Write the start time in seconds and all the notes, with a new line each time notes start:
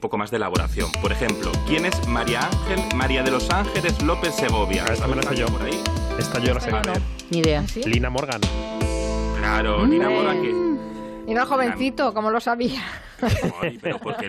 0.55 A1, kick, closed hi-hat, tambourine, low conga
0.70 tambourine
0.80 tambourine, muted conga, high conga
0.94 E2 A3, finger snap, closed hi-hat
1.05 kick, closed hi-hat, tambourine
1.19 tambourine
1.29 A3 E4 G4 C5, finger snap, closed hi-hat, tambourine, muted conga, high conga
1.43 G1 C4, closed hi-hat, tambourine
1.53 E4, kick, closed hi-hat, tambourine, high conga, low conga
1.67 G3 A3 E4 G4 C5, tambourine, muted conga
1.78 closed hi-hat, tambourine, high conga
1.92 E2 E4, finger snap, closed hi-hat, tambourine
2.03 kick, closed hi-hat, tambourine, muted conga
2.17 A1 G4, tambourine
2.27 closed hi-hat, tambourine, high conga, low conga
2.41 C4, closed hi-hat, tambourine, muted conga
2.52 A1 E4, kick, closed hi-hat, tambourine, low conga
2.66 A4, tambourine
2.77 A3, tambourine, muted conga, high conga
2.91 E2 E4, finger snap, closed hi-hat
3.01 A3, kick, closed hi-hat, tambourine, high conga
3.16 tambourine
3.26 A3 E4 G4 C5, closed hi-hat, tambourine, muted conga, high conga
3.40 G1, closed hi-hat, tambourine
3.50 E4, finger snap, kick, closed hi-hat, tambourine
3.64 A3 C4 E4 G4 C5, tambourine, muted conga
3.75 closed hi-hat, tambourine, low conga
3.89 C2, closed hi-hat, tambourine, high conga
4.00 A3, kick, closed hi-hat, tambourine, muted conga
4.13 C4, tambourine
4.24 closed hi-hat, tambourine
4.38 A3, closed hi-hat, tambourine, muted conga
4.49 A1 A3 E4 B4 C5, kick, closed hi-hat, tambourine, low conga
4.63 tambourine
4.73 tambourine, muted conga, high conga
4.87 E2 A3, finger snap, closed hi-hat
4.98 kick, closed hi-hat, tambourine
5.12 tambourine
5.22 A3 E4 G4 C5, finger snap, closed hi-hat, tambourine, muted conga, high conga
5.36 G1 C4, closed hi-hat, tambourine
5.47 E4, kick, closed hi-hat, tambourine, high conga, low conga
5.61 G3 A3 E4 G4 C5, tambourine, muted conga
5.72 closed hi-hat, tambourine, high conga
5.86 E2 E4, finger snap, closed hi-hat
5.96 kick, closed hi-hat, tambourine, muted conga
6.10 A1 G4, tambourine
6.20 closed hi-hat, tambourine, high conga, low conga
6.35 C4, closed hi-hat, tambourine, muted conga
6.46 kick, closed hi-hat
6.70 kick
6.84 finger snap, closed hi-hat
6.95 kick, closed hi-hat
7.19 closed hi-hat
7.33 closed hi-hat
7.44 finger snap, kick, closed hi-hat
7.69 closed hi-hat
7.82 closed hi-hat
7.93 kick, closed hi-hat
8.18 closed hi-hat
8.32 closed hi-hat
8.42 A1 A3 E4 G4 C5 B5, kick, snare
8.81 A1 A3 E4 G4 C5, kick, crash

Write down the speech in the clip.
poco más de elaboración. Por ejemplo, ¿quién es María Ángel María de los Ángeles López Segovia? Ah, esta me la sé ¿Sabéis yo. por ahí? Esta yo la sé. no. ver. Ni idea. ¿Sí? Lina Morgan. Claro, Lina Hombre. Morgan que Y no jovencito, como lo sabía. Ay, pero porque